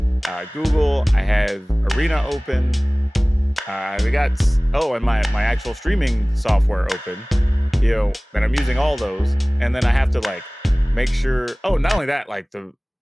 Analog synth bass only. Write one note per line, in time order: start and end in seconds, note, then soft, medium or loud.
0.00 0.18 B1 loud
0.65 1.09 C#2 medium
1.07 1.43 F#1 loud
1.70 2.24 A1 medium
2.32 2.40 C#2 soft
2.53 3.07 C#2 medium
3.16 3.52 C#2 medium
3.98 4.34 B1 medium
4.41 4.76 E1 loud
5.03 5.57 G#1 loud
5.65 5.74 A1 soft
5.86 6.40 A1 medium
6.49 6.85 A1 medium
7.32 7.68 C#2 medium
7.74 8.10 F#1 loud
8.36 8.90 A1 medium
8.98 9.07 C#2 soft
9.19 9.73 C#2 medium
9.83 10.18 C#2 medium
10.65 11.37 E1 loud
11.69 11.98 E1 medium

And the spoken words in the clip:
uh, Google. I have Arena open. Uh, I got oh, and my my actual streaming software open. You know that I'm using all those, and then I have to like make sure. Oh, not only that, like the